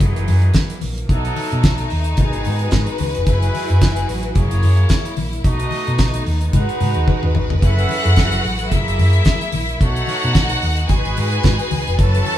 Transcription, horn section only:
0.00 0.80 E3 medium
0.00 0.80 D#4 medium
0.00 0.80 G#4 medium
1.09 1.89 F#3 medium
1.09 1.89 D#4 medium
1.09 1.89 A4 loud
2.18 2.98 D#3 medium
2.18 2.98 B3 medium
2.18 2.98 G#4 medium
3.27 4.07 G#3 medium
3.27 4.07 E4 medium
3.27 4.07 B4 medium
4.36 5.16 A#3 medium
4.36 5.16 G#4 medium
4.36 5.16 C#5 medium
5.45 6.25 A3 medium
5.45 6.25 F#4 medium
5.45 6.25 D#5 loud
6.53 7.34 D#4 medium
6.53 7.34 B4 medium
6.53 7.34 F#5 medium
7.62 8.43 C#4 medium
7.62 8.43 B4 medium
7.62 8.43 E5 loud
8.72 9.52 A#3 medium
8.72 9.52 G#4 medium
8.72 9.52 E5 medium
9.81 10.61 A3 medium
9.81 10.61 F#4 medium
9.81 10.61 C#5 medium
10.90 11.70 G#3 medium
10.90 11.70 F#4 medium
10.90 11.70 B4 medium
11.99 12.37 E3 medium
11.99 12.37 C#4 medium
11.99 12.37 A4 loud

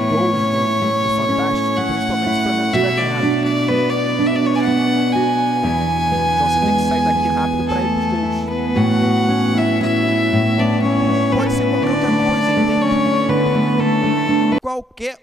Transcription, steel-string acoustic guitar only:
0.00 2.73 A2 medium
0.00 0.81 A3 soft
0.00 2.25 E4 medium
0.33 1.28 C#4 soft
0.82 1.77 A3 medium
1.29 2.84 C#4 medium
1.78 2.84 A3 medium
2.26 2.74 E4 medium
2.73 5.61 B2 medium
2.73 5.13 F#4 medium
3.23 4.17 D4 medium
3.70 4.67 B3 medium
4.19 5.73 D4 medium
4.67 6.12 B3 medium
5.15 5.63 F#4 medium
5.63 8.76 E2 medium
5.63 8.22 E4 medium
6.12 7.15 B3 medium
6.62 7.68 G#3 soft
7.15 9.02 B3 soft
8.23 10.08 E4 soft
8.76 10.31 A2 medium
9.02 9.54 B3 soft
9.29 9.80 C#4 soft
9.55 10.57 B3 soft
9.81 10.81 C#4 soft
10.08 11.57 E4 soft
10.33 11.82 A2 medium
10.58 11.07 B3 soft
10.83 11.32 C#4 soft
11.08 11.93 B3 soft
11.33 11.93 C#4 soft
11.57 12.37 E4 soft
11.82 13.28 D3 medium
12.08 12.56 A3 soft
12.34 13.09 D4 medium
12.57 13.53 A3 soft
13.06 14.51 E4 medium
13.29 14.58 D3 medium
13.54 14.02 A3 soft
13.78 14.28 D4 soft
14.03 14.58 A3 soft
14.29 14.58 D4 medium
14.52 14.58 E4 medium

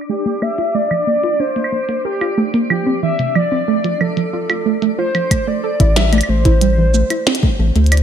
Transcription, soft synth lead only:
0.09 0.44 G4 loud
0.42 0.76 E5 loud
0.75 1.41 D5 loud
1.40 2.05 C5 loud
2.05 2.51 G4 medium
2.70 3.01 G4 medium
3.03 3.37 E5 loud
3.36 4.02 D5 loud
4.01 4.98 A4 medium
4.99 5.49 C5 loud
5.48 5.96 D5 loud
5.96 6.14 E5 loud
6.13 6.31 D5 loud
6.29 7.59 C5 loud

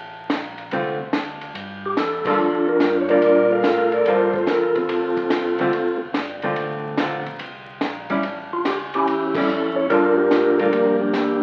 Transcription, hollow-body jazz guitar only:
0.73 0.98 D3 soft
0.73 0.98 A3 medium
0.73 0.98 C4 medium
0.73 0.98 F4 medium
2.26 2.38 G3 medium
2.26 2.39 A#3 medium
2.26 2.39 F4 medium
2.26 2.39 A4 medium
3.11 3.62 G3 medium
3.11 3.62 A#3 medium
3.11 3.63 F4 medium
4.08 4.32 G3 medium
4.08 4.32 A#3 medium
4.08 4.32 F4 medium
4.08 4.32 A4 medium
5.59 5.72 D3 medium
5.59 5.72 A3 medium
5.59 5.72 C4 medium
5.59 5.73 F4 medium
6.43 6.96 D3 medium
6.43 6.96 A3 medium
6.43 6.96 C4 medium
6.43 6.96 F4 medium
6.98 7.23 D3 medium
6.98 7.24 A3 medium
6.98 7.24 C4 medium
6.98 7.24 F4 medium
8.10 8.22 G3 medium
8.10 8.22 C#4 medium
8.10 8.23 E4 medium
9.37 9.48 G3 medium
9.37 9.48 C#4 medium
9.37 9.49 E4 medium
9.90 10.15 G3 medium
9.90 10.16 A#3 medium
9.90 10.16 F4 medium
9.90 10.16 A4 medium
10.60 11.12 G3 medium
10.60 11.12 A#3 medium
10.60 11.12 F4 medium

